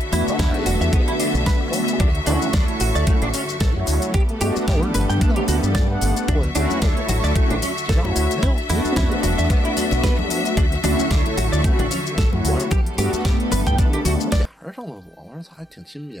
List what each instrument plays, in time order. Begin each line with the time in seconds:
Already playing: string section D3 F#4 A4 E5
0.01 closed hi-hat
0.12 fingered electric bass E2, analog polysynth A3 B3 D4 F#4, clean electric guitar E4, open hi-hat, shaker
0.27 muted fingered electric bass stroke, shaker
0.38 fingered electric bass E2, analog polysynth A3 B3 D4 F#4, clean electric guitar E4, kick, snare, closed hi-hat, shaker
0.54 closed hi-hat
0.66 fingered electric bass E1, clean electric guitar F#4, open hi-hat, shaker
0.80 fingered electric bass E2, clean electric guitar E5, shaker
0.93 clean electric guitar B3, kick, closed hi-hat, shaker
1.08 clean electric guitar E4, closed hi-hat
1.20 clean electric guitar D4, open hi-hat, shaker
1.34 fingered electric bass B1, shaker
1.46 clean electric guitar B4, kick, snare, closed hi-hat, shaker
1.73 open hi-hat, shaker
1.88 closed hi-hat, shaker
2.00 fingered electric bass D2, clean electric guitar D4, string section F#4 C#6, kick, closed hi-hat, shaker
2.15 closed hi-hat
2.26 fingered electric bass D2, analog polysynth A3 C#4 E4 F#4, clean electric guitar D4, open hi-hat, shaker
2.42 shaker
2.53 fingered electric bass D2, clean electric guitar D4, analog polysynth E4 C#5, kick, snare, closed hi-hat, shaker
2.68 closed hi-hat
2.80 fingered electric bass A1, clean electric guitar F#4, open hi-hat, shaker
2.95 fingered electric bass D2, clean electric guitar D5, shaker
3.07 analog polysynth A3 C#4 E4 F#4, clean electric guitar A3, kick, closed hi-hat, shaker
3.22 fingered electric bass A1, clean electric guitar D4, closed hi-hat
3.34 clean electric guitar C#4, open hi-hat, shaker
3.49 shaker
3.60 fingered electric bass A1, clean electric guitar A4, kick, snare, closed hi-hat, shaker
3.75 fingered electric bass F#2, analog polysynth A3 E4 F#4 C#5
3.87 fingered electric bass D2, open hi-hat, shaker
4.02 closed hi-hat, shaker
4.14 string section G3 B3 A4, clean electric guitar G4, kick, closed hi-hat, shaker
4.29 closed hi-hat
4.40 fingered electric bass G2, analog polysynth A3 B3 D4 F#4, clean electric guitar G4, open hi-hat, shaker
4.56 muted fingered electric bass stroke, shaker
4.66 fingered electric bass G2, analog polysynth A3, clean electric guitar G4, kick, snare, closed hi-hat, shaker
4.83 closed hi-hat
4.94 fingered electric bass G1, clean electric guitar B4, open hi-hat, shaker
5.09 fingered electric bass G2, clean electric guitar G5, shaker
5.21 clean electric guitar D4, kick, closed hi-hat, shaker
5.36 clean electric guitar G4, closed hi-hat
5.48 fingered electric bass D2, clean electric guitar F#4, open hi-hat, shaker
5.63 fingered electric bass G2, shaker
5.75 clean electric guitar D5, kick, snare, closed hi-hat, shaker
5.89 analog polysynth A3 B3 D4 F#5
6.01 fingered electric bass G1, open hi-hat, shaker
6.16 closed hi-hat, shaker
6.28 fingered electric bass D2, string section D3 F#4 E5 C#6, clean electric guitar D4, kick, closed hi-hat, high conga, shaker
6.43 closed hi-hat
6.55 fingered electric bass D2, analog polysynth A3 C#4 E4 F#4, clean electric guitar D4, open hi-hat, muted conga, shaker
6.70 high conga, shaker
6.82 fingered electric bass D2, clean electric guitar D4, kick, snare, closed hi-hat, shaker
6.97 closed hi-hat
7.09 fingered electric bass A1, clean electric guitar F#4, open hi-hat, muted conga, high conga, shaker
7.23 fingered electric bass D2, clean electric guitar D5, shaker
7.35 analog polysynth A3 C#4 E4 F#4, clean electric guitar A3, kick, closed hi-hat, shaker
7.50 fingered electric bass A1, clean electric guitar D4, closed hi-hat, muted conga
7.62 clean electric guitar C#4, open hi-hat, high conga, shaker
7.78 shaker
7.89 fingered electric bass A1, clean electric guitar A4, kick, snare, closed hi-hat, shaker
8.03 fingered electric bass F#2, analog polysynth A3 E4 F#4 C#5, muted conga, high conga
8.16 fingered electric bass D2, open hi-hat, shaker
8.31 closed hi-hat, shaker
8.43 string section D4 F#4 A4, clean electric guitar E4, kick, closed hi-hat, muted conga, high conga, shaker
8.58 closed hi-hat
8.69 fingered electric bass E2, analog polysynth A3 B3 D4 F#4, clean electric guitar E4, open hi-hat, shaker
8.85 muted fingered electric bass stroke, high conga, shaker
8.95 fingered electric bass E2, analog polysynth A3 B3 D4 F#4, clean electric guitar E4, kick, snare, closed hi-hat, muted conga, shaker
9.11 closed hi-hat
9.23 fingered electric bass E1, clean electric guitar F#4, open hi-hat, high conga, shaker
9.38 fingered electric bass E2, clean electric guitar E5, muted conga, shaker
9.50 clean electric guitar B3, kick, closed hi-hat, shaker
9.65 clean electric guitar E4, closed hi-hat
9.77 clean electric guitar D4, open hi-hat, high conga, shaker
9.91 fingered electric bass B1, muted conga, shaker
10.04 clean electric guitar B4, kick, snare, closed hi-hat, shaker
10.19 high conga
10.30 open hi-hat, muted conga, shaker
10.45 closed hi-hat, shaker
10.57 fingered electric bass D2, string section D3 C#6, clean electric guitar D4, kick, closed hi-hat, high conga, shaker
10.72 closed hi-hat
10.83 fingered electric bass D2, analog polysynth A3 C#4 E4 F#4, clean electric guitar D4, open hi-hat, muted conga, shaker
10.99 high conga, shaker
11.10 fingered electric bass D2, clean electric guitar D4, analog polysynth E4 C#5, kick, snare, closed hi-hat, shaker
11.26 closed hi-hat, muted conga
11.37 fingered electric bass A1, clean electric guitar F#4, open hi-hat, high conga, shaker
11.52 fingered electric bass D2, clean electric guitar D5, shaker
11.64 analog polysynth A3 C#4 E4 F#4, clean electric guitar A3, kick, closed hi-hat, shaker
11.79 fingered electric bass A1, clean electric guitar D4, closed hi-hat, muted conga
11.91 clean electric guitar C#4, open hi-hat, high conga, shaker
12.06 shaker
12.18 fingered electric bass A1, clean electric guitar A4, kick, snare, closed hi-hat, muted conga, shaker
12.32 fingered electric bass F#2, analog polysynth A3 E4 F#4 C#5, high conga
12.44 fingered electric bass D2, open hi-hat, shaker
12.60 closed hi-hat, shaker
12.71 string section G3 B3 A4, clean electric guitar G4, kick, closed hi-hat, muted conga, high conga, shaker
12.86 closed hi-hat
12.98 fingered electric bass G2, analog polysynth A3 B3 D4 F#4, clean electric guitar G4, open hi-hat, shaker
13.13 muted fingered electric bass stroke, closed hi-hat, muted conga, high conga, shaker
13.23 fingered electric bass G2, analog polysynth A3 B3 D4, clean electric guitar G4, kick, snare, closed hi-hat, shaker
13.40 closed hi-hat
13.51 fingered electric bass G1, clean electric guitar B4, open hi-hat, high conga, shaker
13.66 fingered electric bass G2, clean electric guitar G5, kick, closed hi-hat, muted conga, shaker
13.78 clean electric guitar D4, kick, closed hi-hat, shaker
13.93 clean electric guitar G4, closed hi-hat
14.05 fingered electric bass D2, clean electric guitar F#4, open hi-hat, muted conga, high conga, shaker
14.21 shaker
14.32 clean electric guitar D5, kick, snare, closed hi-hat, shaker